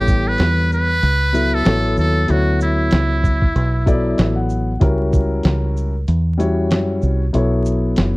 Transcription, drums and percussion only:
0.07 kick, shaker
0.38 snare, closed hi-hat
0.72 shaker
1.03 closed hi-hat
1.35 closed hi-hat, shaker
1.65 snare, closed hi-hat
1.97 shaker
2.28 closed hi-hat
2.60 shaker
2.91 snare, closed hi-hat
3.24 kick, shaker
3.42 kick
3.56 closed hi-hat
3.87 kick, closed hi-hat, shaker
4.18 snare, closed hi-hat
4.50 shaker
4.81 kick, closed hi-hat
5.13 kick, shaker
5.43 snare, closed hi-hat
5.77 shaker
6.08 closed hi-hat
6.40 closed hi-hat, shaker
6.71 snare, closed hi-hat
7.02 shaker
7.34 closed hi-hat
7.65 shaker
7.96 snare, closed hi-hat

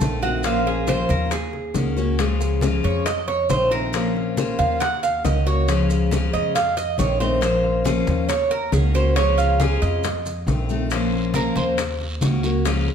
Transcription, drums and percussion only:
0.01 high bongo, low bongo, high conga, maracas
0.22 high bongo, high conga, maracas
0.43 high bongo, high conga, maracas
0.66 high bongo, high conga
0.87 high bongo, high conga, maracas
1.09 high conga, maracas
1.31 high bongo, high conga, maracas
1.53 high bongo, high conga
1.74 high bongo, low bongo, high conga, maracas
1.97 high bongo, high conga, maracas
2.19 high bongo, high conga, maracas
2.40 high bongo, high conga, maracas
2.61 high bongo, high conga, maracas
2.84 high conga, maracas
3.05 high bongo, high conga, maracas
3.28 high bongo, high conga
3.49 high bongo, low bongo, high conga, maracas
3.72 high bongo, high conga, maracas
3.93 high bongo, high conga, maracas
4.15 high bongo, high conga
4.37 high bongo, high conga, maracas
4.59 high conga, maracas
4.81 high bongo, high conga, maracas
5.03 high bongo, high conga, maracas
5.25 high bongo, low bongo, high conga, maracas
5.46 high bongo, high conga, maracas
5.68 high bongo, high conga, maracas
5.90 high bongo, high conga, maracas
6.11 high bongo, high conga, maracas
6.33 high conga, maracas
6.55 high bongo, high conga, maracas
6.77 high bongo, high conga, maracas
6.98 high bongo, low bongo, high conga, maracas
7.20 high bongo, high conga, maracas
7.42 high bongo, high conga, maracas
7.64 high bongo, high conga
7.85 high bongo, high conga, maracas
8.07 high conga, maracas
8.29 high bongo, high conga, maracas
8.50 high bongo, high conga
8.72 high bongo, low bongo, high conga, maracas
8.94 high bongo, high conga, maracas
9.16 high bongo, high conga, maracas
9.39 high bongo, high conga, maracas
9.60 high bongo, high conga, maracas
9.82 high conga, maracas
10.03 high bongo, high conga, maracas
10.25 high bongo, high conga, maracas
10.47 high bongo, low bongo, high conga, maracas
10.69 high bongo, high conga, maracas
10.90 high bongo, high conga, long guiro, maracas
11.13 high bongo, high conga
11.34 high bongo, high conga, short guiro, maracas
11.56 high conga, short guiro, maracas
11.77 high bongo, high conga, long guiro, maracas
11.99 high bongo, high conga
12.21 high bongo, low bongo, high conga, short guiro, maracas
12.42 high bongo, high conga, short guiro, maracas
12.64 high bongo, high conga, long guiro, maracas
12.87 high bongo, high conga

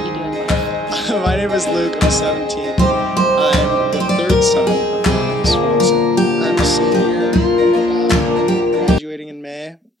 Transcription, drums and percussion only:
0.49 kick, clap
1.26 kick
2.02 kick, clap
2.78 kick
3.54 kick, clap
4.30 kick
5.05 kick, clap
5.44 kick
6.58 kick, clap
7.36 kick
8.11 kick, clap
8.89 kick

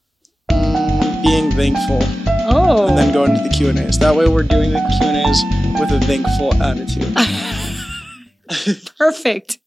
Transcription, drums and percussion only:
0.50 kick, hi-hat pedal, ride
0.63 ride
0.75 hi-hat pedal
0.89 ride
1.02 snare, hi-hat pedal, ride
1.14 ride
1.26 hi-hat pedal
1.39 snare, ride
1.51 hi-hat pedal, ride
1.63 ride
1.75 hi-hat pedal
1.88 ride
2.01 snare, hi-hat pedal, ride
2.13 ride
2.26 hi-hat pedal
2.39 snare, ride
2.51 kick, hi-hat pedal, ride
2.64 ride
2.77 hi-hat pedal
2.89 ride
3.01 snare, hi-hat pedal, ride
3.13 ride
3.25 hi-hat pedal
3.39 ride
3.51 hi-hat pedal, ride
3.64 snare, ride
3.76 hi-hat pedal
3.89 ride
4.01 snare, hi-hat pedal, ride
4.14 ride
4.26 kick, hi-hat pedal
4.39 ride
4.51 kick, hi-hat pedal, ride
4.64 ride
4.76 hi-hat pedal
4.90 snare, ride
5.01 snare, hi-hat pedal, ride
5.14 ride
5.26 hi-hat pedal
5.39 ride
5.51 hi-hat pedal, ride
5.64 ride
5.76 hi-hat pedal
5.89 snare, ride
6.02 snare, hi-hat pedal, ride
6.14 snare, ride
6.27 hi-hat pedal
6.39 ride
6.51 kick, hi-hat pedal, ride
6.64 ride
6.76 hi-hat pedal
6.89 ride
7.01 snare, hi-hat pedal, ride
7.14 ride
7.26 hi-hat pedal
7.38 snare, ride
7.51 snare, hi-hat pedal
7.63 high tom
7.76 hi-hat pedal
7.89 kick
8.01 hi-hat pedal, mid tom
8.26 snare, hi-hat pedal
8.39 floor tom

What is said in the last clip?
mm, being thankful, Oh. and then go into the Q and A's. That way, we're doing the Q and A's with a thankful attitude, Perfect.